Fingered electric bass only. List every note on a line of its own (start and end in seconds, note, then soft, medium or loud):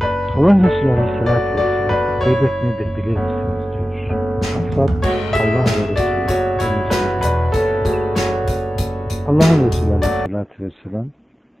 0.02 0.28 F#1 medium
0.34 0.59 F#1 medium
0.65 0.91 F#1 medium
0.96 1.22 F#1 medium
1.28 1.53 F#1 medium
1.59 1.85 F#1 medium
1.90 2.16 F#1 medium
2.22 2.73 F#1 medium
2.85 3.10 F#1 medium
3.16 3.41 F#1 medium
3.47 3.73 F#1 medium
3.79 4.04 F#1 medium
4.10 4.36 F#1 medium
4.41 4.67 F#1 medium
4.73 4.98 F#1 medium
5.04 5.29 F#1 medium
5.35 5.60 F#1 medium
5.66 5.92 F#1 medium
5.98 6.23 F#1 medium
6.29 6.54 F#1 medium
6.60 6.86 F#1 medium
6.92 7.17 F#1 medium
7.23 7.48 E1 medium
7.54 7.80 F#1 medium
7.85 8.11 F#1 medium
8.17 8.42 F#1 medium
8.48 8.73 F#1 medium
8.79 9.05 F#1 medium
9.10 9.36 F#1 medium
9.41 9.67 F#1 medium
9.72 9.98 E1 medium
10.03 10.26 F#1 medium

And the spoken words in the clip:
Allah Resulü Aleyhisselatü Vesselam gıybet nedir bilir misiniz diyor. Ashab Allah ve Resulü en iyisini bilendir diyor. Allah'ın Resulü Aleyhisselatü Vesselam